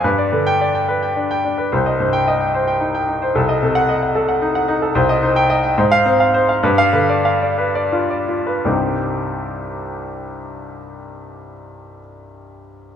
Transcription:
<<
  \new Staff \with { instrumentName = "Grand piano" } { \time 6/8 \key c \minor \tempo 4. = 70 << { r8. g''8 r4. r16 | r8. g''8 r4. r16 | r8. ges''8 r4. r16 | r8. g''8 r8 f''8 r8. |
r16 f''8 r2 r16 | <c, g, g c' ees' g'>2.~ | <c, g, g c' ees' g'>2. | } \\ { b'16 d''16 b'8 d''16 g''16 b'16 g''8 g''16 d'16 b'16 | c''16 ees''16 c''8 ees''16 g''16 c''16 g''8 g''16 ees'16 c''16 | a'16 ees''16 a'8 ees''16 ges''16 a'16 ges''16 ees'16 ges''16 ees'16 a'16 | c''16 ees''16 c''8 ees''16 g''16 c''8 c''16 f''16 c''16 f''16 |
b'8 b'16 d''16 f''16 d''16 b'16 d''16 f'16 d''16 f'16 b'16 | r2. | r2. | } >> }
  \new Staff \with { instrumentName = "Grand piano" } { \clef bass \time 6/8 \key c \minor g,8 d4 r8 d'4 | c,8 g,4 r8 ees'4 | c,8 c4 r4. | c,8 ees'4 aes,8 c'4 |
g,8 d4 r8 d'4 | r2. | r2. | }
>>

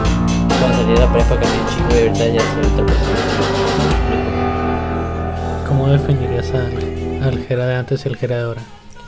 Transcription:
<<
  \new Staff \with { instrumentName = "Clean electric guitar" } { \clef bass \time 4/4 \key e \minor \tempo 4 = 113 ais,4 cis'8 eis8 cis'8 ais8 eis8 ais8 | g,4 d'8 g8 d'8 bes8 g8 bes8 | <e, b, e g b g'>1~ | <e, b, e g b g'>1 | }
  \new Staff \with { instrumentName = "Picked electric bass" } { \clef bass \time 4/4 \key e \minor ais,,2 ais,,8 g,,4~ g,,16 gis,,16 | g,,4. g,,8 g,,8 g,,4~ g,,16 d,16 | e,,1~ | e,,1 | }
  \new DrumStaff \with { instrumentName = "Drums" } \drummode { \time 4/4 <hh bd>8 hh8 <hh sn>8 hh8 <hh bd>8 <hh bd>8 <hh sn>8 hh16 bd16 | <hh bd>8 hh8 <hh ss>8 <hh bd>8 <bd sn>16 sn16 sn16 sn16 sn16 sn16 sn16 sn16 | <bd cymr>4 r4 r4 r4 | r4 r4 r4 r4 | }
>>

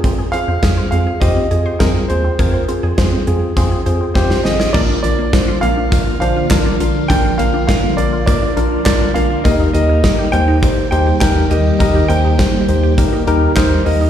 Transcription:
<<
  \new Staff \with { instrumentName = "Grand piano" } { \time 4/4 \key bes \mixolydian \tempo 4 = 102 r8 f''4 f''8 ees''4 bes'8 c''8~ | c''4. r4. c''8 ees''8 | d''8 d''4 f''4 f''4. | g''8 f''8 f''8 d''8 d''4 d''8 f''8 |
ees''8 ees''4 g''4 g''8 g''8 ees''8 | ees''8 g''2 r8 c''8 ees''8 | }
  \new Staff \with { instrumentName = "Tine electric piano" } { \time 4/4 \key bes \mixolydian <c' f' aes'>8 <c' f' aes'>8 <c' f' aes'>8 <c' f' aes'>8 <c' f' g'>8 <c' f' aes'>8 <c' f' aes'>8 <c' f' aes'>8 | <c' f' bes'>8 <c' f' aes'>8 <c' f' aes'>8 <c' f' aes'>8 <c' f' aes'>8 <c' f' aes'>8 <c' f' g'>8 <c' f' aes'>8 | <d' f' bes'>8 <d' f' bes'>8 <d' f' c''>8 <d' f' bes'>8 <d' f' bes'>8 <d' f' c''>8 <d' f' bes'>8 <d' f' bes'>8 | <d' f' bes'>8 <d' f' bes'>8 <d' f' bes'>8 <d' f' bes'>8 <d' f' bes'>8 <d' f' bes'>8 <d' f' bes'>8 <d' f' bes'>8 |
<ees' g' bes'>8 <ees' g' bes'>8 <ees' g' bes'>8 <ees' g' c''>8 <ees' g' c''>8 <ees' g' c''>8 <ees' g' bes'>8 <ees' g' bes'>8 | <ees' g' bes'>8 <ees' g' c''>8 <ees' g' c''>8 <ees' g' c''>8 <ees' g' bes'>8 <ees' g' bes'>8 <ees' g' bes'>8 <ees' g' bes'>8 | }
  \new Staff \with { instrumentName = "Synth arpeggio sound" } { \time 4/4 \key bes \mixolydian c'16 aes'16 c''16 c'16 aes'16 c''16 c'16 aes'16 c''16 c'16 aes'16 c''16 c'16 r16 c''16 c'16 | aes'16 c''16 c'16 aes'16 c''16 c'16 aes'16 r16 c'16 aes'16 c''16 c'16 r16 c''16 c'16 aes'16 | bes16 d'16 r16 bes16 d'16 f'16 bes16 d'16 r8 d'16 f'16 r16 d'16 f'16 r16 | d'16 f'16 bes16 d'16 r16 bes16 r16 f'16 bes16 d'16 f'16 r16 d'16 r16 bes16 d'16 |
bes16 ees'16 r16 bes16 ees'16 g'16 bes16 ees'16 r8 ees'16 g'16 r16 ees'16 g'16 r16 | ees'16 g'16 bes16 ees'16 r16 bes16 r16 g'16 bes16 ees'16 g'16 r16 ees'16 r16 bes16 ees'16 | }
  \new Staff \with { instrumentName = "String machine" } { \clef bass \time 4/4 \key bes \mixolydian << { r1 | r1 | <d f f'>1~ | <d f f'>1 |
<ees g g'>1~ | <ees g g'>1 | } \\ { r1 | r1 | bes1~ | bes1~ |
bes1~ | bes1 | } >> }
  \new Staff \with { instrumentName = "Analog synth bass" } { \clef bass \time 4/4 \key bes \mixolydian f,8 r16 f,16 f,8 f,8 f,8 f,8 f,8 ees,8 | f,8 r16 f,16 f,8 f,8 f,8 f,8 f,8 aes,,8 | bes,,8 bes,,8. r16 bes,,8. r16 bes,,8 bes,,8 bes,,8 | bes,,8 bes,,8. r16 bes,,8. r16 bes,,8 bes,,8 bes,,8 |
ees,8 ees,8. r16 ees,8. r16 ees,8 ees,8 ees,8 | ees,8 ees,8. r16 ees,8. r16 ees,8 ees,8 ees,8 | }
  \new DrumStaff \with { instrumentName = "Drums" } \drummode { \time 4/4 <hh bd>8 hh8 <hh bd sn>8 hh8 <hh bd>8 hh8 <hh bd sn>8 hh8 | <hh bd>8 hh8 <hh bd sn>8 hh8 <hh bd>8 hh8 <bd sn>16 sn16 sn16 sn16 | <cymc bd>8 hh8 <hh bd sn>8 hh8 <hh bd>8 hh8 <hc hh bd sn>8 hh8 | <hh bd>8 hh8 <hh bd sn>8 hh8 <hh bd>8 hh8 <hc hh bd sn>8 hh8 |
<hh bd>8 hh8 <hh bd sn>8 hh8 <hh bd>8 hh8 <hc hh bd sn>8 hh8 | <hh bd>8 hh8 <hh bd sn>8 hh8 <hh bd>8 hh8 <hc hh bd sn>8 hho8 | }
>>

